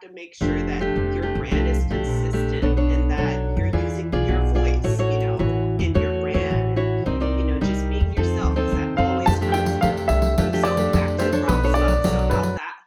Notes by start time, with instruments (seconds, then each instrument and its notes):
0.41 upright bass F1, nylon-string guitar F3 A3 D4 G4
0.80 nylon-string guitar A3 D4 G4
0.96 upright bass F1, nylon-string guitar C3
1.22 nylon-string guitar A3 D4 G4
1.35 upright bass C2
1.51 upright bass C2, nylon-string guitar F3 A3 D4 G4
1.90 upright bass C2, nylon-string guitar A3 D4 G4
2.07 upright bass A#1, nylon-string guitar C3
2.33 nylon-string guitar A3 D4 G4
2.62 upright bass B1, nylon-string guitar B3 D4 A4 C#5
2.77 nylon-string guitar D4 A4 C#5
3.17 upright bass B1, nylon-string guitar F#3 D4 A4 C#5
3.57 upright bass F#2
3.73 upright bass E2, nylon-string guitar E3 F4 G#4 D5
4.12 upright bass B1, nylon-string guitar F4 G#4 D5
4.29 upright bass B1, nylon-string guitar B2
4.55 nylon-string guitar F4 G#4 D5
4.83 upright bass A1, nylon-string guitar A3 E4 F#4 C#5
4.99 nylon-string guitar E4 F#4 C#5
5.39 upright bass A1, nylon-string guitar E3 E4 F#4 C#5
5.79 upright bass E2
5.94 upright bass E2, nylon-string guitar A3 E4 F#4 C#5
6.33 upright bass E2, nylon-string guitar E4 F#4 C#5
6.50 upright bass A1, nylon-string guitar E3
6.76 nylon-string guitar E4 F#4 C#5
7.06 upright bass C2, nylon-string guitar C4 D#4 A#4 D5
7.20 nylon-string guitar D#4 A#4 D5
7.61 upright bass C2, nylon-string guitar G3 D#4 A#4 D5
8.01 upright bass E2
8.16 upright bass F2, nylon-string guitar F3 C4 D#4 A4
8.43 upright bass D2
8.56 nylon-string guitar C4 D#4 A4
8.71 upright bass D#2, nylon-string guitar C3
8.97 upright bass F2, nylon-string guitar C4 D#4 A4, grand piano F5
9.26 upright bass F2, nylon-string guitar F3 A3 D4 G4, grand piano A5, pandeiro
9.41 nylon-string guitar A3 D4 G4, pandeiro
9.52 grand piano G5, pandeiro
9.66 pandeiro
9.81 upright bass F2, nylon-string guitar C3 A3 D4 G4, grand piano F5, pandeiro
9.97 pandeiro
10.08 upright bass C2, grand piano E5, pandeiro
10.22 pandeiro
10.38 upright bass F2, nylon-string guitar F3 A3 D4 G4, pandeiro
10.53 nylon-string guitar A3 D4 G4, pandeiro
10.63 grand piano D5, pandeiro
10.77 nylon-string guitar A3 D4 G4, pandeiro
10.93 upright bass F2, nylon-string guitar C3, pandeiro
11.08 pandeiro
11.18 nylon-string guitar A3 D4 G4, grand piano C5, pandeiro
11.32 nylon-string guitar D4 A4 C#5, pandeiro
11.48 upright bass B1, nylon-string guitar B3, grand piano B4, pandeiro
11.63 nylon-string guitar D4 A4 C#5, pandeiro
11.74 nylon-string guitar D4 A4 C#5, grand piano D5, pandeiro
11.88 pandeiro
12.04 upright bass B1, nylon-string guitar F#3 D4 A4 C#5, pandeiro
12.19 pandeiro
12.30 upright bass F#2, grand piano B4, pandeiro
12.43 pandeiro